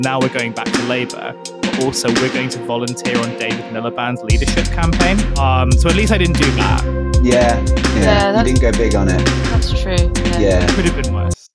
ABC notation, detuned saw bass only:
X:1
M:4/4
L:1/16
Q:"Swing 16ths" 1/4=169
K:Cphr
V:1 name="Detuned saw bass" clef=bass
z16 | z16 | z16 | F,,,12 F,,3 C,,- |
C,,3 C,,12- C,,- | C,,2 z C,,4- C,, C,,4 z2 F,,,2- | F,,,3 C,,6- C,, E,,, F,,, F,,,2 G,,,2 | F,,,12 F,,3 z |]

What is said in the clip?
now we're going back to Labour, but also we're going to volunteer on David Miliband's leadership campaign. Um, so at least I didn't do that. yeah, yeah. Yeah, you didn't go big on it. That's true. Yeah. Yeah. Could have been worse.